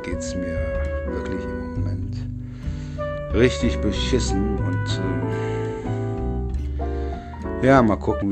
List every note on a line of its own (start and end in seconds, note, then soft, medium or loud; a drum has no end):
0.00 0.14 B4 medium
0.11 0.71 E2 medium
0.11 1.10 C#5 loud
0.75 1.39 D2 loud
1.04 1.13 F#3 medium
1.04 1.54 B3 medium
1.04 1.55 D4 medium
1.04 1.55 F#4 medium
1.08 1.57 G3 medium
1.08 2.03 B4 medium
1.39 1.99 E2 medium
2.02 2.63 B2 medium
2.66 3.16 E2 medium
2.99 3.33 D5 medium
3.19 muted upright bass stroke soft
3.30 3.60 D2 medium
3.30 3.94 C#5 loud
3.60 3.92 C#2 medium
3.60 4.52 G3 medium
3.60 4.52 B3 medium
3.60 4.53 D4 medium
3.60 4.53 F#4 medium
3.94 4.54 B1 medium
3.94 4.23 B4 medium
4.27 4.56 G4 medium
4.58 4.88 G#1 medium
4.58 5.24 B4 medium
4.87 5.70 A1 medium
4.87 5.73 B3 medium
4.87 5.74 C#4 medium
4.87 5.74 E4 medium
4.87 5.75 G4 medium
5.22 5.81 A4 medium
5.74 muted upright bass stroke soft
5.82 6.15 A1 medium
5.82 6.33 B3 medium
5.82 6.33 C#4 medium
5.82 6.34 E4 medium
5.82 5.89 A4 medium
5.86 6.50 G4 medium
5.86 6.34 F#5 medium
6.17 6.47 B1 medium
6.49 7.10 C#2 medium
6.79 7.05 A#3 medium
6.79 7.06 D4 medium
6.79 7.06 F4 medium
6.79 7.06 G4 medium
7.12 7.73 D#2 medium
7.12 7.32 F5 medium
7.33 7.73 A#5 medium
7.43 7.84 A3 medium
7.43 7.84 C#4 medium
7.43 7.85 E4 medium
7.43 7.85 F#4 medium
7.77 8.22 D2 loud
8.09 8.22 D5 loud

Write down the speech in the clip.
geht es mir wirklich im Moment richtig beschissen und ähm, ja, mal gucken,